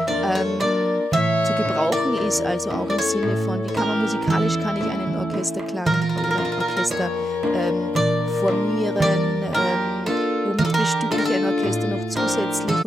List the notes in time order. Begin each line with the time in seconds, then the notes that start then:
Already playing: F2
0.07 A#3 D4 F4 A#4 D5, darbuka tek
0.35 A4 C#5
0.60 A#3 D4 F4 A#4 D5, darbuka tek
1.12 A2 C#5 E5, darbuka dum
1.65 C#3 E3 E4, darbuka tek
1.92 A#4 D5, darbuka tek
2.18 E2, darbuka tek
2.70 A3 C#4 E4, darbuka tek
2.90 A#4 D5
2.97 A4 C#5, darbuka tek
3.23 A2, darbuka tek
3.68 A4 C#5
3.75 E3 C#4 E4 G4 A#4, darbuka tek
4.01 darbuka tek
4.27 E2 E4 A4, darbuka dum
4.80 A3 C#4 E4, darbuka tek
5.07 darbuka dum
5.33 A3 C#4 E4, darbuka tek
5.59 darbuka tek
5.85 A#2 F4 A#4, darbuka dum
5.94 A#4
6.02 A#4
6.09 A#4
6.18 A#4
6.24 A#4
6.31 A#4
6.37 A#3 D4 F4 A#4, darbuka tek
6.45 A#4
6.52 A#4
6.60 A#4
6.65 A#4, darbuka tek
6.77 A#4
6.90 F2 A#4 C#5, darbuka tek
7.17 darbuka tek
7.43 A#3 D4 F4, darbuka tek
7.70 darbuka tek
7.95 A#2 A#4 D5, darbuka tek, darbuka dum
8.48 A#3 D4 F4, darbuka tek
9.00 F2 A#4 D5, darbuka dum
9.53 A#3 D4 F4 G4 A#4, darbuka tek
10.06 A#3 D4 F4 A4, darbuka tek
10.59 D3 F4 A#4, darbuka dum
10.65 F4 A4
10.74 G4 A#4
11.11 A3 D4 F4 A4, darbuka tek
11.18 G4 A#4
11.25 F4 A4
11.37 darbuka tek
11.63 A2, darbuka tek
11.90 darbuka tek
12.16 F3 D4 F4 G4 A#4, darbuka tek
12.43 darbuka tek
12.68 D3 F4 A4, darbuka tek, darbuka dum